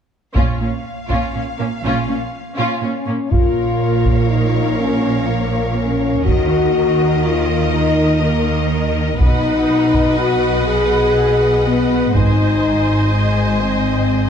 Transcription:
0.35 A#1 A#2 C#4 F4 F5, taiko
0.60 A#2 C#4
1.09 A#2 C#4 F4, taiko
1.34 A#2 C#4
1.58 A#2 A#3 C#4
1.84 A#1 A#2 C#4 F4
2.09 A#2 C#4
2.58 A#2 C#4 F4
2.82 A#2 C#4
3.07 A#2 A#3 C#4
3.30 A#1 A#2 F4 A#4 C#5 F5, taiko
4.05 taiko
4.30 D#4
4.78 C#4
5.28 A#3
5.77 C#4
6.25 D#2 D#3 F#4 A#4 D#5, taiko
7.24 F4
7.72 D#4
8.21 A#3
9.20 B1 B2 D#4 B4 D#5 F#5, taiko
9.94 taiko
10.19 F#4
10.67 G#4
11.66 B3
12.14 G#1 G#2 D#4 C5 D#5 G#5, taiko
13.13 G#3
13.61 C4

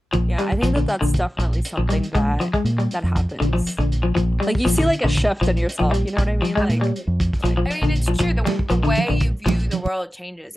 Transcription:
0.13 A#1 F3, kick, closed hi-hat
0.38 G3, closed hi-hat
0.52 kick
0.62 A#1 F3, closed hi-hat
0.76 D3, closed hi-hat
0.88 closed hi-hat
1.01 A#1 D3
1.14 kick, closed hi-hat
1.38 A#1, muted clean electric guitar stroke, closed hi-hat
1.53 closed hi-hat
1.65 closed hi-hat
1.77 A#1 F3
1.89 G3, closed hi-hat
2.03 closed hi-hat
2.15 A#1 G#3, kick, closed hi-hat
2.40 F3, closed hi-hat
2.53 G#3, muted fingered electric bass stroke, kick, closed hi-hat
2.65 A#2, closed hi-hat
2.78 G3, closed hi-hat
2.91 closed hi-hat
3.04 F2
3.16 kick, closed hi-hat
3.29 closed hi-hat
3.40 A#1 D3, closed hi-hat
3.53 F3
3.67 closed hi-hat
3.78 A#1 D3, closed hi-hat
3.92 closed hi-hat
4.03 F3
4.15 A#1 F3, kick, closed hi-hat
4.40 G3, closed hi-hat
4.55 kick
4.65 A#1 F3, closed hi-hat
4.78 D3, closed hi-hat
4.93 closed hi-hat
5.04 A#1 D3
5.17 kick, closed hi-hat
5.41 A#1 F3, closed hi-hat
5.57 closed hi-hat
5.69 closed hi-hat
5.79 A#1 F3
5.91 G3, closed hi-hat
6.07 closed hi-hat
6.17 A#1, muted clean electric guitar stroke, kick, closed hi-hat
6.42 F3, closed hi-hat
6.55 G#3, muted fingered electric bass stroke, kick, closed hi-hat
6.69 A#2, closed hi-hat
6.81 G3, closed hi-hat
6.96 closed hi-hat
7.07 F2
7.20 kick, closed hi-hat
7.33 kick, closed hi-hat
7.44 A#1 F3, closed hi-hat
7.57 F3
7.71 closed hi-hat
7.82 A#1 D3, closed hi-hat
7.95 closed hi-hat
8.08 F3
8.19 A#1 F3, kick, closed hi-hat, high conga
8.45 G3, snare, closed hi-hat, high conga
8.59 kick
8.70 A#1 F3, closed hi-hat, high conga
8.83 D3, closed hi-hat
8.95 closed hi-hat, high conga
9.08 A#1 D3
9.20 kick, closed hi-hat, high conga
9.46 A#1 F3, snare, closed hi-hat, high conga
9.59 closed hi-hat
9.71 closed hi-hat, high conga
9.85 A#1

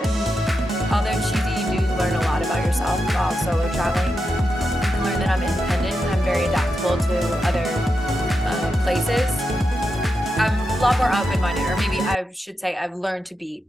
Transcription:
0.04 C#3 F#3 A3 E4 F#4 E5, kick, closed hi-hat, crash
0.15 A3, closed hi-hat
0.26 A1 A3, open hi-hat
0.37 A1 A2 E5, closed hi-hat
0.48 E4, kick, clap, closed hi-hat
0.59 A1, closed hi-hat, percussion blips
0.69 G#3 F#5, open hi-hat
0.80 A1 A3, closed hi-hat
0.91 A3, kick, closed hi-hat
1.02 A3, closed hi-hat
1.13 A1 C#4, open hi-hat
1.24 A1, closed hi-hat
1.35 A3, kick, clap, closed hi-hat
1.45 A1 A3, closed hi-hat
1.56 G#3, open hi-hat
1.67 A1 A3, closed hi-hat
1.78 F#5, kick, closed hi-hat
1.89 B3, closed hi-hat
2.00 A1 E4, open hi-hat
2.11 A1 E4 F#5, closed hi-hat
2.22 A4, kick, clap, closed hi-hat
2.32 A1 A3, closed hi-hat
2.43 G#5, open hi-hat
2.54 A1 A3, closed hi-hat
2.65 kick, closed hi-hat
2.76 B3, closed hi-hat
2.87 A1, open hi-hat
2.98 A1, closed hi-hat
3.09 A4, kick, clap, closed hi-hat
3.19 A1, closed hi-hat
3.30 A3, open hi-hat
3.41 A1 E3, closed hi-hat
3.52 B2 E3 G#3 E4 G#4 E5, kick, closed hi-hat
3.63 G#3, closed hi-hat
3.74 E1 G#3, open hi-hat
3.85 E1 G#2 E5, closed hi-hat
3.95 E4, kick, clap, closed hi-hat
4.06 E1, closed hi-hat, percussion blips
4.17 G#3 F#5, open hi-hat
4.28 E1 G#3, closed hi-hat
4.39 G#3, kick, closed hi-hat
4.50 G#3, closed hi-hat
4.61 E1 D4, open hi-hat
4.72 E1, closed hi-hat
4.82 G#3, kick, clap, closed hi-hat
4.93 E1 G#3, closed hi-hat
5.04 G#3, open hi-hat
5.15 E1 G#3, closed hi-hat
5.26 G#5, kick, closed hi-hat
5.37 B3, closed hi-hat
5.48 E1 E4, open hi-hat
5.58 E1 E4 E5, closed hi-hat
5.69 G#4, kick, clap, closed hi-hat
5.80 E1 G#3, closed hi-hat, percussion blips
5.91 D5, open hi-hat
6.02 E1 G#3, closed hi-hat
6.13 kick, closed hi-hat
6.24 B3, closed hi-hat
6.35 E2, open hi-hat
6.45 E1, closed hi-hat
6.56 G#4, kick, clap, closed hi-hat
6.67 D1, closed hi-hat
6.78 G#3, open hi-hat
6.89 E1 E3, closed hi-hat
7.00 C#3 F#3 A3 F#4 E5, kick, closed hi-hat, ride
7.11 A3, closed hi-hat
7.21 A1 A3, open hi-hat
7.32 A1 A2 E5, closed hi-hat
7.43 E4, kick, clap, closed hi-hat, ride
7.54 A1, closed hi-hat, percussion blips
7.65 G#3 F#5, open hi-hat
7.76 A1 A3, closed hi-hat
7.87 A3, kick, closed hi-hat, ride
7.98 A3, closed hi-hat
8.08 A1 C#4, open hi-hat
8.19 A1, closed hi-hat
8.30 A3, kick, clap, closed hi-hat, ride
8.41 A1 A3, closed hi-hat
8.52 G#3, open hi-hat
8.63 A1 A3, closed hi-hat
8.74 F#5, kick, closed hi-hat, ride
8.85 B3, closed hi-hat
8.95 A1 E4, open hi-hat
9.06 A1 E4 F#5, closed hi-hat
9.17 A4, kick, clap, closed hi-hat, ride
9.28 A1 A3, closed hi-hat
9.39 G#5, open hi-hat
9.50 A1 A3, closed hi-hat
9.61 kick, closed hi-hat, ride
9.71 B3, closed hi-hat
9.82 A1, open hi-hat
9.93 A1, closed hi-hat
10.04 A4, kick, clap, closed hi-hat, ride
10.15 A1, closed hi-hat
10.26 A3, open hi-hat
10.37 A1 E3, closed hi-hat
10.47 C#3 F#3 A4 A5, kick, closed hi-hat, ride
10.58 A3, closed hi-hat
10.69 F#1 A3, open hi-hat
10.80 F#1 A2 A5, closed hi-hat
10.91 E4, kick, clap, closed hi-hat, ride
11.02 F#1, closed hi-hat, percussion blips
11.13 G#3 B5, open hi-hat
11.24 F#1 A3, closed hi-hat
11.35 A3, kick, closed hi-hat, ride
11.45 A3, closed hi-hat
11.56 F#1 C#4, open hi-hat
11.67 F#1, closed hi-hat
11.78 A3, kick, clap, closed hi-hat, ride
11.89 F#1 A3, closed hi-hat
12.00 G#3, open hi-hat
12.11 F#1 A3, closed hi-hat

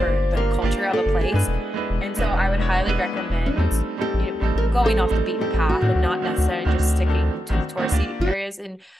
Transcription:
Already playing: A#3 D4 F4 G4 C5 D5
0.07 G1
0.33 A#3 D4 F4 G4 A#4 F5
0.62 G1 A#3 D4 F4 G4 D5
0.90 A#3 D4 F4 G4 A4 D5
1.06 G1
1.21 G#4
1.32 G2 G#3 B3 D4 E4 B4
1.48 E1
1.74 G#3 B3 D4 E4 B4
1.90 E1
2.16 E1 G#3 B3 D4 E4 B4
2.32 E1
2.58 G#3 B3 D4 E4 C#5
2.86 E1 G#3 B3 D4 E4 B4
3.14 G#3 B3 D4 E4 B4
3.30 E1
3.46 D#4
3.56 E2 G3 A3 C4 D#4 A4
3.72 A1
3.98 G3 A3 C4 D#4 G4 A4
4.14 A1
4.40 A1 G3 A3 C4 D#4 A4
4.55 A1 A#4
4.81 G3 A3 C4 D#4 C5
4.86 A4
5.09 A1 G3 A3 C4 D#4 A4
5.38 G3 A3 C4 D#4 G4 A4
5.54 A1
5.69 F#4
5.81 A2 D#3 A3 C4 D4 F#4
5.96 D2
6.22 D#3 A3 C4 D4 F#4
6.38 D2
6.65 D2 D#3 A3 C4 D4 F#4
6.79 D2
7.06 D#3 A3 C4 D4 A4
7.49 A1 D#3 A3 C4 D4 F#4
7.77 D#3 A3 C4 D4 F#4
7.90 D2 A#3 D4 F4 G4 D5
8.20 G1 G4

